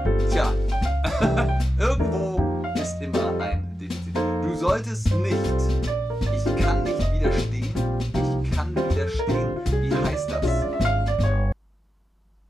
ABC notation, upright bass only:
X:1
M:3/4
L:1/8
Q:"Swing" 1/4=156
K:Fmix
V:1 name="Upright bass" clef=bass
G,,,4 _D,,2 | C,,4 =E,,2 | F,,6 | F,,4- F,, z |
A,,2 G,,2 C,,2 | B,,,2 _A,,,2 G,,, z | F,,,2 A,,,2 B,,,2 | C,,2 E,,2 F,, z |
B,,, z C,,2 D,,2 | =B,,, z ^G,,,2 =G,,,2 |]